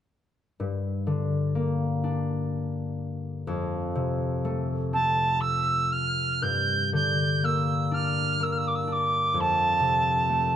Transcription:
0.60 harp G2
1.07 harp D3
1.55 harp A#3
2.04 harp D4
3.47 harp F2
3.95 harp C3
4.45 harp A3
4.93 harp C4, tin whistle A5
5.41 tin whistle E6
5.92 tin whistle F6
6.42 harp G2, tin whistle G6
6.93 harp D3, tin whistle G6
7.43 harp A#3, tin whistle E6
7.91 harp D4, tin whistle F6
8.40 harp A#3, tin whistle E6
8.52 tin whistle F6
8.58 tin whistle E6
8.67 tin whistle D6
8.75 tin whistle E6
8.81 tin whistle E6
8.87 harp D4
8.92 tin whistle D6
9.34 harp F2
9.40 tin whistle A5
9.80 harp C3
10.29 harp A3

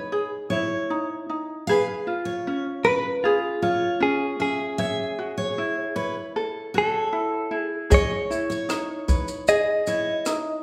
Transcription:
Already playing: ukulele D#4 E4 C#5
0.12 ukulele G#4
0.50 ukulele E4, steel-string acoustic guitar C#5
0.90 ukulele D#4
1.30 ukulele D#4
1.67 ukulele G#4 B4, steel-string acoustic guitar F5
2.07 ukulele F4
2.25 steel-string acoustic guitar C#5
2.47 ukulele C#4
2.84 steel-string acoustic guitar B4, clean electric guitar B4, ukulele B4
3.24 clean electric guitar F4, ukulele G#4
3.62 ukulele F4, steel-string acoustic guitar C#5
4.00 ukulele C#4, clean electric guitar G#4
4.40 ukulele C#4, clean electric guitar G#4, steel-string acoustic guitar E5
4.78 ukulele C#5, steel-string acoustic guitar E5
5.19 ukulele F#4
5.38 steel-string acoustic guitar C#5
5.58 ukulele E4
5.96 steel-string acoustic guitar B4, ukulele C#5
6.36 ukulele A4
6.74 ukulele F#4, clean electric guitar A4, steel-string acoustic guitar C#5
7.12 ukulele E4
7.51 ukulele E4
7.56 clean electric guitar G#4
7.90 ukulele G#4 C#5, steel-string acoustic guitar D#5, kick, shaker
7.94 clean electric guitar C#5
8.30 ukulele E4, shaker
8.50 steel-string acoustic guitar C#5, shaker
8.69 ukulele D#4, cross-stick, shaker
9.08 steel-string acoustic guitar B4, ukulele C#5, kick, shaker
9.28 shaker
9.48 ukulele G#4, clean electric guitar D#5, shaker
9.87 ukulele E4, steel-string acoustic guitar C#5, shaker
10.26 ukulele D#4, cross-stick, shaker

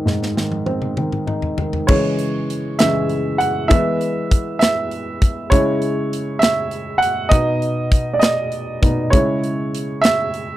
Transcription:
Already playing: grand piano G#2 D#3 C4 D#4
0.05 grand piano G#2, snare
0.23 snare
0.36 grand piano D#3, snare
0.52 high tom
0.66 grand piano C4, high tom
0.82 mid tom
0.97 grand piano D#3, mid tom
1.12 mid tom
1.27 grand piano D#4, mid tom
1.42 floor tom
1.58 grand piano D#3, floor tom
1.73 floor tom
1.87 grand piano C#3 E3 G#3 C#5, kick, crash
2.19 closed hi-hat
2.50 closed hi-hat
2.79 grand piano C#3 E3 G#3 E5, snare, closed hi-hat
3.10 closed hi-hat
3.38 grand piano F#5, closed hi-hat
3.68 grand piano E3 G#3 B3 E5, kick, closed hi-hat
4.01 closed hi-hat
4.31 kick, closed hi-hat
4.59 grand piano E5, snare, closed hi-hat
4.91 closed hi-hat
5.22 kick, closed hi-hat
5.50 grand piano C#3 G#3 E4 C#5, kick, closed hi-hat
5.82 closed hi-hat
6.13 closed hi-hat
6.39 grand piano E5, snare, closed hi-hat
6.71 closed hi-hat
6.98 grand piano F#5
7.02 closed hi-hat
7.29 grand piano B2 B3 D#4 D#5, kick, closed hi-hat
7.62 closed hi-hat
7.92 kick, closed hi-hat
8.13 grand piano D5
8.19 grand piano D#5, snare, closed hi-hat
8.52 closed hi-hat
8.82 grand piano B2 B3 D#4, kick, closed hi-hat
9.10 grand piano C#3 G#3 E4 C#5, kick, closed hi-hat
9.44 closed hi-hat
9.75 closed hi-hat
10.01 grand piano E5, snare, closed hi-hat
10.34 closed hi-hat

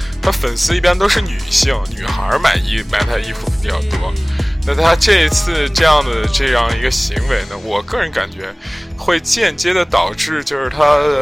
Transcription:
Already playing: sub bass F1
0.01 open hi-hat
0.12 closed hi-hat
0.24 kick, clap, closed hi-hat
0.47 open hi-hat
0.58 closed hi-hat
0.70 kick, closed hi-hat
0.93 open hi-hat
1.05 closed hi-hat
1.16 kick, clap, closed hi-hat
1.28 closed hi-hat
1.39 open hi-hat
1.51 closed hi-hat
1.62 sub bass D#1, kick, closed hi-hat
1.74 closed hi-hat
1.85 open hi-hat
1.97 closed hi-hat
2.09 kick, clap, closed hi-hat
2.32 open hi-hat
2.43 closed hi-hat
2.55 kick, closed hi-hat
2.78 open hi-hat
2.89 closed hi-hat
3.01 kick, clap, closed hi-hat
3.12 closed hi-hat
3.24 open hi-hat
3.35 closed hi-hat
3.47 sub bass C#2, kick, closed hi-hat
3.59 closed hi-hat
3.70 open hi-hat
3.82 closed hi-hat
3.93 kick, clap, closed hi-hat
4.16 open hi-hat
4.28 closed hi-hat
4.39 kick, closed hi-hat
4.62 open hi-hat
4.74 closed hi-hat
4.85 kick, clap, closed hi-hat
4.97 closed hi-hat
5.09 open hi-hat
5.20 closed hi-hat
5.32 sub bass G#1, kick, closed hi-hat
5.43 closed hi-hat
5.55 open hi-hat
5.66 closed hi-hat
5.78 kick, clap, closed hi-hat
5.89 closed hi-hat
6.01 open hi-hat
6.13 closed hi-hat
6.24 kick, closed hi-hat
6.47 open hi-hat
6.59 closed hi-hat
6.70 kick, clap, closed hi-hat
6.82 closed hi-hat
6.93 open hi-hat
7.05 closed hi-hat
7.16 sub bass F1, kick, crash

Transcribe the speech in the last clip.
他粉丝一般都是女性，女孩买衣买他衣服比较多。那他这一次这样的这样一个行为呢，我个人感觉会间接的导致就是他